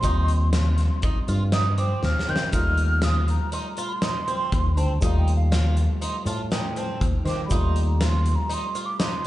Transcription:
0.00 0.88 D#2 loud
0.00 2.48 G3 medium
0.00 2.49 C4 medium
0.00 0.75 C6 loud
0.00 kick loud
0.00 closed hi-hat medium
0.00 shaker medium
0.04 0.32 D#4 medium
0.04 2.50 F4 medium
0.28 closed hi-hat medium
0.28 shaker soft
0.53 0.82 F4 medium
0.53 snare loud
0.53 closed hi-hat medium
0.53 shaker soft
0.78 snare soft
0.78 closed hi-hat medium
1.02 1.18 D#4 medium
1.02 kick loud
1.02 closed hi-hat medium
1.28 1.92 G2 medium
1.28 1.42 F4 medium
1.28 closed hi-hat medium
1.28 shaker soft
1.52 1.67 D#4 medium
1.52 1.77 D#6 loud
1.52 snare loud
1.52 closed hi-hat medium
1.78 2.06 C4 medium
1.78 2.02 D6 medium
1.78 closed hi-hat medium
1.78 shaker soft
2.03 2.14 D#2 medium
2.03 2.31 F6 loud
2.03 snare medium
2.03 shaker soft
2.19 snare medium
2.28 2.49 D#3 medium
2.28 2.42 C4 medium
2.28 2.53 G6 medium
2.36 snare loud
2.52 3.37 D#2 medium
2.52 4.98 G3 medium
2.52 4.98 A3 medium
2.52 2.81 D#4 medium
2.52 4.99 F4 medium
2.52 3.06 F6 loud
2.52 kick loud
2.52 closed hi-hat medium
2.52 shaker medium
2.77 closed hi-hat medium
3.02 3.31 F4 medium
3.02 3.29 D#6 loud
3.02 snare loud
3.02 closed hi-hat medium
3.02 shaker soft
3.28 3.52 A#5 medium
3.28 closed hi-hat medium
3.52 3.67 D#4 medium
3.52 3.60 C6 medium
3.52 closed hi-hat medium
3.70 3.85 A#5 medium
3.77 3.92 F4 medium
3.77 closed hi-hat medium
3.77 shaker soft
3.87 4.79 C6 loud
4.02 4.17 D#4 medium
4.02 snare loud
4.02 closed hi-hat medium
4.02 shaker soft
4.28 4.55 C4 medium
4.28 closed hi-hat medium
4.52 4.76 D#2 loud
4.52 kick loud
4.52 closed hi-hat medium
4.52 shaker soft
4.76 4.98 D2 loud
4.76 4.91 C4 medium
4.76 5.02 A5 medium
4.76 closed hi-hat medium
4.76 shaker soft
5.01 5.86 D#2 medium
5.01 7.46 G3 medium
5.01 7.47 A3 medium
5.01 5.30 D#4 medium
5.01 7.48 F4 medium
5.01 5.20 F5 medium
5.01 kick loud
5.01 closed hi-hat medium
5.01 shaker medium
5.19 5.35 G5 medium
5.28 closed hi-hat medium
5.36 5.82 F5 medium
5.52 5.79 F4 medium
5.52 snare loud
5.52 closed hi-hat medium
5.52 shaker soft
5.77 closed hi-hat medium
6.01 6.15 D#4 medium
6.01 6.25 C6 medium
6.01 closed hi-hat medium
6.25 6.89 A2 medium
6.25 6.40 F4 medium
6.25 6.50 A5 medium
6.25 closed hi-hat medium
6.25 shaker soft
6.51 6.66 D#4 medium
6.51 6.80 G5 medium
6.51 snare loud
6.51 closed hi-hat medium
6.51 shaker soft
6.76 7.04 C4 medium
6.76 7.02 A5 medium
6.76 closed hi-hat medium
7.01 7.12 D#2 medium
7.01 kick loud
7.01 closed hi-hat medium
7.01 shaker soft
7.25 7.46 D#3 medium
7.25 7.39 C4 medium
7.25 7.44 D6 medium
7.25 snare soft
7.25 closed hi-hat medium
7.25 shaker soft
7.45 9.27 G3 medium
7.45 7.57 B5 medium
7.50 8.35 D#2 loud
7.50 9.27 A3 medium
7.50 7.79 D#4 medium
7.50 9.27 F4 medium
7.50 kick loud
7.50 closed hi-hat medium
7.50 shaker medium
7.55 7.86 C6 medium
7.76 closed hi-hat medium
7.86 8.05 A#5 medium
8.01 8.29 F4 medium
8.01 8.37 C6 medium
8.01 snare loud
8.01 closed hi-hat medium
8.01 shaker soft
8.26 closed hi-hat medium
8.36 8.55 A#5 medium
8.49 8.63 D#4 medium
8.49 closed hi-hat medium
8.54 8.87 C6 medium
8.75 8.89 F4 medium
8.75 closed hi-hat medium
8.75 shaker soft
8.86 9.00 D6 medium
9.00 9.13 D#4 medium
9.00 9.27 C6 loud
9.00 snare loud
9.00 closed hi-hat medium
9.00 shaker soft

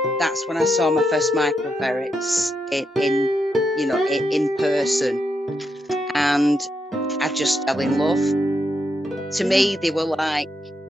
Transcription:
0.00 0.58 C3 medium
0.00 0.59 C5 medium
0.04 0.97 G4 soft
0.60 1.56 A#4 loud
0.64 1.17 G3 medium
0.97 1.57 A4 medium
1.21 1.75 C3 medium
1.58 2.13 G4 medium
1.79 2.33 G3 medium
2.13 2.73 F4 medium
2.37 2.91 G2 medium
2.76 4.77 F4 soft
2.96 3.51 D3 medium
2.96 3.54 G4 loud
3.55 4.13 D3 medium
3.55 3.92 A4 loud
3.93 4.55 G4 loud
4.19 4.76 D3 medium
4.59 5.89 G4 medium
4.81 5.41 G2 medium
4.81 6.86 B3 soft
5.48 6.10 D3 medium
5.89 7.37 F#4 medium
6.19 6.84 G2 medium
6.92 7.63 G#2 medium
6.92 7.66 C4 soft
6.92 7.66 D#4 soft
7.43 7.66 F#4 soft
7.73 10.89 G2 medium
7.78 10.89 D3 medium
7.83 9.04 B3 medium
7.88 9.10 D4 medium
7.88 8.98 G4 medium
9.05 10.89 G4 medium
9.11 10.89 B4 medium
9.17 10.89 E5 medium

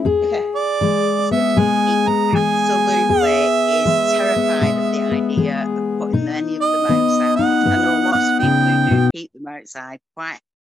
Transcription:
0.05 0.75 E2 medium
0.05 2.32 G#4 medium
0.56 1.27 D5 medium
0.81 1.51 E3 medium
0.81 1.57 G#3 medium
1.31 2.07 B3 medium
1.31 1.60 E5 medium
1.56 2.27 B2 medium
1.56 3.06 G#3 medium
1.56 2.09 G#5 loud
2.07 4.36 B3 medium
2.07 2.34 A#5 loud
2.32 3.03 E3 medium
2.32 3.06 G#4 medium
2.32 3.12 G#5 loud
3.09 3.80 E2 medium
3.09 5.36 G#4 medium
3.09 5.38 E5 loud
3.85 4.56 E3 medium
3.85 4.61 G#3 medium
4.36 5.10 B3 medium
4.61 5.32 B2 medium
4.61 6.11 G#3 medium
5.12 6.13 B3 medium
5.37 6.08 E3 medium
5.37 6.10 G#4 medium
6.13 6.84 B2 medium
6.13 7.38 D#4 medium
6.61 7.34 D#5 medium
6.89 7.60 D#3 medium
6.89 7.65 B3 medium
7.36 8.14 D#4 medium
7.36 8.09 F#5 medium
7.65 8.36 F#2 medium
7.65 9.11 B3 medium
8.12 9.11 D#4 medium
8.12 8.38 F#5 loud
8.39 8.91 C#3 medium
8.39 9.11 G5 loud
8.91 9.11 B2 medium

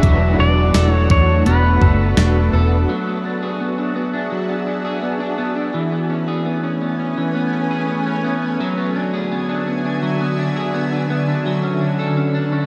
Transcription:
0.00 0.35 E1 loud
0.00 1.49 E3 medium
0.00 2.89 F#3 medium
0.00 2.86 A3 medium
0.00 1.44 A3 medium
0.00 2.86 B3 medium
0.00 0.38 D4 medium
0.00 2.86 F#4 medium
0.00 0.10 G#4 medium
0.00 2.86 A4 medium
0.00 0.40 E5 loud
0.00 kick loud
0.00 closed hi-hat medium
0.04 1.46 D4 medium
0.04 1.47 F#4 medium
0.04 1.48 B4 medium
0.39 0.70 E1 loud
0.39 1.10 D4 medium
0.39 0.91 D5 loud
0.74 1.06 E1 medium
0.74 1.81 A4 medium
0.74 snare loud
0.74 closed hi-hat medium
0.74 tambourine medium
0.91 1.11 C#5 loud
1.10 1.42 E2 loud
1.10 2.17 D4 medium
1.10 1.47 C#5 medium
1.10 kick loud
1.45 1.77 E1 loud
1.45 2.52 A3 medium
1.45 3.07 B3 medium
1.45 2.55 D4 medium
1.45 2.53 F#4 medium
1.45 2.49 B4 medium
1.45 2.52 B4 medium
1.45 closed hi-hat medium
1.82 2.13 F#1 medium
1.82 2.52 A4 medium
1.82 kick medium
2.17 2.49 E1 loud
2.17 3.24 D4 medium
2.17 snare loud
2.17 closed hi-hat medium
2.17 tambourine medium
2.52 2.85 E1 medium
2.52 2.90 D4 soft
2.52 2.89 F#4 soft
2.52 2.96 A4 medium
2.52 2.88 B4 medium
2.89 4.30 F#3 medium
2.89 5.71 D4 medium
2.89 5.72 F#4 medium
2.89 5.72 G#4 medium
2.89 5.72 E5 medium
3.07 3.60 B3 soft
3.25 3.77 D4 soft
3.42 4.84 G#4 medium
3.60 3.95 B3 medium
3.78 4.12 D4 soft
3.96 4.49 B3 soft
4.14 4.66 D4 medium
4.32 5.73 F#3 medium
4.49 5.02 B3 soft
4.67 5.19 D4 soft
4.85 6.27 G#4 medium
5.02 5.38 B3 medium
5.20 5.55 D4 medium
5.38 5.92 B3 medium
5.56 5.81 D4 soft
5.74 7.17 E3 medium
5.74 8.57 A3 medium
5.74 8.57 C#4 medium
5.74 8.57 B4 medium
5.74 8.57 G#5 medium
5.92 6.45 B3 medium
6.10 6.62 C#4 soft
6.28 7.70 G#4 medium
6.46 6.81 B3 medium
6.64 6.98 C#4 soft
6.81 7.35 B3 soft
6.99 7.52 C#4 medium
7.17 8.60 E3 medium
7.35 7.88 B3 medium
7.53 8.05 C#4 soft
7.71 8.99 G#4 medium
7.89 8.24 B3 medium
8.06 8.41 C#4 medium
8.24 8.77 B3 medium
8.43 8.67 C#4 soft
8.59 12.66 D3 medium
8.59 10.02 F#3 medium
8.59 11.43 F#4 medium
8.59 11.43 E5 medium
8.59 11.43 G#5 medium
8.78 9.31 B3 soft
8.96 9.48 D4 soft
9.14 10.55 G#4 medium
9.32 9.67 B3 medium
9.49 9.85 D4 medium
9.67 10.20 B3 soft
9.85 10.38 D4 medium
10.03 11.45 F#3 medium
10.21 10.74 B3 medium
10.38 10.92 D4 medium
10.56 11.53 G#4 medium
10.74 11.10 B3 medium
10.92 11.27 D4 soft
11.10 11.63 B3 soft
11.28 11.67 D4 soft
11.46 12.66 F#3 medium
11.46 12.66 B4 medium
11.46 12.66 C#5 medium
11.46 12.66 A5 medium
11.64 12.16 C#4 medium
11.81 12.34 D4 soft
11.99 12.66 A4 medium
12.17 12.51 C#4 soft
12.34 12.66 D4 medium
12.52 12.66 C#4 soft

